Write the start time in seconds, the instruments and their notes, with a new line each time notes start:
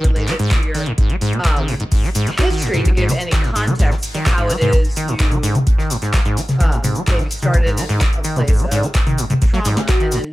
0.04 acid bass G#2, kick, closed hi-hat
0.16 acid bass G#2, closed hi-hat
0.28 acid bass G#3, clap, open hi-hat
0.39 acid bass G#2, closed hi-hat
0.51 acid bass B2, kick, clap, closed hi-hat
0.63 closed hi-hat
0.74 acid bass D#3, open hi-hat
0.86 acid bass G#2, closed hi-hat
0.98 acid bass G#2, kick, closed hi-hat
1.10 acid bass G#3, closed hi-hat
1.21 acid bass G#2, open hi-hat
1.33 acid bass B2, closed hi-hat
1.45 kick, clap, closed hi-hat
1.56 acid bass D#3, closed hi-hat
1.68 acid bass G#2, open hi-hat
1.80 acid bass G#2, closed hi-hat
1.92 acid bass G#2, kick, closed hi-hat, crash, cabasa
2.03 acid bass G#3, snare, cabasa
2.15 acid bass G#2, closed hi-hat, open hi-hat, cabasa
2.27 acid bass G#3, snare, closed hi-hat, cabasa
2.38 fm electric piano F#4, kick, snare, clap, closed hi-hat, cabasa
2.50 acid bass D#3, closed hi-hat, cabasa
2.62 acid bass G#2, snare, closed hi-hat, open hi-hat, cabasa
2.74 acid bass G#2, snare, closed hi-hat, mid tom, cabasa
2.85 acid bass G#3, kick, closed hi-hat, cabasa
2.97 acid bass G#2, closed hi-hat, cabasa
3.09 acid bass G#3, closed hi-hat, open hi-hat, mid tom, cabasa
3.21 closed hi-hat, cabasa
3.32 acid bass D#3, kick, snare, clap, closed hi-hat, cabasa
3.44 acid bass G#2, snare, closed hi-hat, cabasa
3.56 acid bass G#2, closed hi-hat, open hi-hat, cabasa
3.67 acid bass G#3, closed hi-hat, mid tom, cabasa
3.79 acid bass G#2, kick, closed hi-hat, cabasa
3.90 acid bass G#3, snare, cabasa
4.03 open hi-hat, cabasa
4.14 acid bass D#3, snare, closed hi-hat, cabasa
4.26 acid bass G#2, kick, snare, clap, closed hi-hat, cabasa
4.37 acid bass G#2, closed hi-hat, cabasa
4.50 acid bass G#3, closed hi-hat, open hi-hat, cabasa
4.61 acid bass G#2, closed hi-hat, mid tom, cabasa
4.73 acid bass G#3, kick, closed hi-hat, cabasa
4.84 closed hi-hat, cabasa
4.96 acid bass D#3, closed hi-hat, open hi-hat, cabasa
5.08 acid bass G#2, closed hi-hat, cabasa
5.19 acid bass G#2, kick, snare, clap, closed hi-hat, cabasa
5.31 acid bass G#3, closed hi-hat, mid tom, cabasa
5.43 acid bass G#2, closed hi-hat, open hi-hat, cabasa
5.55 acid bass G#3, closed hi-hat, mid tom, cabasa
5.67 kick, closed hi-hat, cabasa
5.78 acid bass D#3, snare, cabasa
5.90 acid bass G#2, closed hi-hat, open hi-hat, cabasa
6.02 acid bass G#2, snare, closed hi-hat, cabasa
6.13 acid bass G#3, kick, snare, clap, closed hi-hat, cabasa
6.25 acid bass G#2, closed hi-hat, cabasa
6.37 acid bass G#3, snare, closed hi-hat, open hi-hat, cabasa
6.49 snare, closed hi-hat, mid tom, cabasa
6.60 acid bass D#3, kick, closed hi-hat, cabasa
6.72 acid bass G#2, closed hi-hat, cabasa
6.84 acid bass G#2, closed hi-hat, open hi-hat, mid tom, cabasa
6.95 acid bass G#3, closed hi-hat, cabasa
7.07 acid bass G#2, kick, snare, clap, closed hi-hat, cabasa
7.19 acid bass G#3, snare, closed hi-hat, cabasa
7.31 closed hi-hat, open hi-hat, cabasa
7.42 acid bass D#3, closed hi-hat, mid tom, cabasa
7.54 acid bass G#2, kick, closed hi-hat, cabasa
7.66 acid bass G#2, snare, cabasa
7.78 acid bass G#3, open hi-hat, cabasa
7.89 acid bass G#2, snare, closed hi-hat, cabasa
8.00 acid bass G#3, kick, snare, clap, closed hi-hat, cabasa
8.13 closed hi-hat, cabasa
8.24 acid bass D#3, closed hi-hat, open hi-hat, cabasa
8.36 acid bass G#2, closed hi-hat, mid tom, cabasa
8.48 acid bass G#2, kick, closed hi-hat, cabasa
8.59 acid bass G#3, closed hi-hat, cabasa
8.71 acid bass G#2, closed hi-hat, open hi-hat, cabasa
8.83 acid bass G#3, closed hi-hat, cabasa
8.94 kick, snare, clap, closed hi-hat, cabasa
9.06 acid bass D#3, closed hi-hat, mid tom, cabasa
9.18 acid bass G#2, closed hi-hat, open hi-hat, cabasa
9.30 acid bass G#2, closed hi-hat, mid tom, cabasa
9.42 acid bass G#2, kick, closed hi-hat, cabasa
9.53 acid bass F#3, snare, cabasa
9.65 acid bass G#2, closed hi-hat, open hi-hat, cabasa
9.77 acid bass G#3, snare, closed hi-hat, cabasa
9.88 fm electric piano F#4, kick, snare, clap, closed hi-hat, cabasa
10.00 acid bass D#3, closed hi-hat, cabasa
10.12 acid bass G#2, snare, closed hi-hat, open hi-hat, cabasa